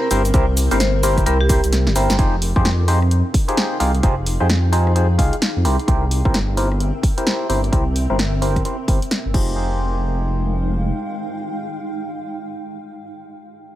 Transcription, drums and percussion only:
0.11 open hi-hat loud
0.11 shaker medium
0.25 closed hi-hat soft
0.25 shaker soft
0.34 kick loud
0.34 closed hi-hat medium
0.34 shaker soft
0.57 open hi-hat loud
0.57 shaker medium
0.71 cross-stick soft
0.71 open hi-hat medium
0.71 shaker soft
0.80 snare loud
0.80 closed hi-hat medium
0.80 shaker soft
1.03 open hi-hat loud
1.03 shaker medium
1.17 kick medium
1.17 cross-stick medium
1.17 closed hi-hat soft
1.17 shaker soft
1.26 closed hi-hat medium
1.26 shaker soft
1.49 kick loud
1.49 open hi-hat loud
1.49 shaker medium
1.64 closed hi-hat medium
1.64 shaker soft
1.73 snare medium
1.73 closed hi-hat medium
1.73 shaker soft
1.87 snare medium
1.96 open hi-hat loud
1.96 shaker medium
2.10 snare medium
2.10 closed hi-hat soft
2.10 shaker soft
2.19 kick loud
2.19 closed hi-hat medium
2.42 open hi-hat loud
2.56 kick loud
2.56 cross-stick soft
2.65 snare loud
2.65 closed hi-hat medium
2.88 open hi-hat loud
3.02 cross-stick medium
3.11 closed hi-hat medium
3.34 kick loud
3.34 open hi-hat loud
3.49 closed hi-hat medium
3.57 snare loud
3.57 closed hi-hat medium
3.80 open hi-hat loud
3.95 closed hi-hat soft
4.03 kick loud
4.03 closed hi-hat medium
4.26 open hi-hat loud
4.41 cross-stick soft
4.50 snare loud
4.50 closed hi-hat medium
4.73 open hi-hat loud
4.87 cross-stick medium
4.96 closed hi-hat medium
5.19 kick loud
5.19 open hi-hat loud
5.33 closed hi-hat medium
5.42 snare loud
5.42 closed hi-hat medium
5.65 open hi-hat loud
5.79 closed hi-hat soft
5.88 kick loud
5.88 closed hi-hat medium
6.11 open hi-hat loud
6.25 kick loud
6.25 cross-stick soft
6.34 snare loud
6.34 closed hi-hat medium
6.57 open hi-hat medium
6.72 cross-stick medium
6.80 closed hi-hat medium
7.03 kick loud
7.03 open hi-hat medium
7.18 closed hi-hat medium
7.27 snare loud
7.27 closed hi-hat medium
7.50 open hi-hat medium
7.64 closed hi-hat soft
7.73 kick loud
7.73 closed hi-hat medium
7.96 open hi-hat loud
8.10 cross-stick soft
8.19 snare loud
8.19 closed hi-hat medium
8.42 open hi-hat loud
8.56 kick medium
8.56 cross-stick medium
8.56 closed hi-hat soft
8.65 closed hi-hat medium
8.88 kick loud
8.88 open hi-hat medium
9.02 closed hi-hat medium
9.11 snare loud
9.11 closed hi-hat medium
9.34 kick loud
9.34 crash medium

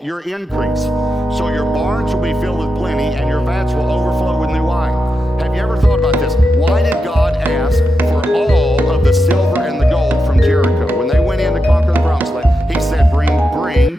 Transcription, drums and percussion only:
5.83 davul low medium
5.99 davul high soft
6.14 davul high medium
6.39 davul low medium
6.54 davul high soft
6.68 davul high medium
6.79 davul high soft
6.92 davul high medium
7.04 davul high soft
7.16 davul low medium
7.31 davul high soft
7.46 davul high medium
7.71 davul low medium
7.86 davul high soft
8.00 davul high medium
8.13 davul high soft
8.24 davul high medium
8.37 davul high soft
8.49 davul low medium
8.64 davul high soft
8.79 davul high medium
9.03 davul low medium
9.17 davul high soft
9.31 davul high medium
9.43 davul high soft
9.56 davul high medium
9.69 davul high soft
9.81 davul low medium
9.97 davul high soft
10.11 davul high medium
10.24 davul high soft
10.36 davul low medium
10.51 davul high soft
10.64 davul high medium
10.77 davul high soft
10.89 davul high medium
11.13 davul low medium
11.29 davul high soft
11.68 davul low medium
11.83 davul high soft
11.96 davul high medium
12.08 davul high soft
12.21 davul high medium
12.45 davul low medium
12.61 davul high soft
12.75 davul high medium
13.00 davul low medium
13.14 davul high soft
13.28 davul high medium
13.40 davul high soft
13.64 davul high soft
13.76 davul low medium

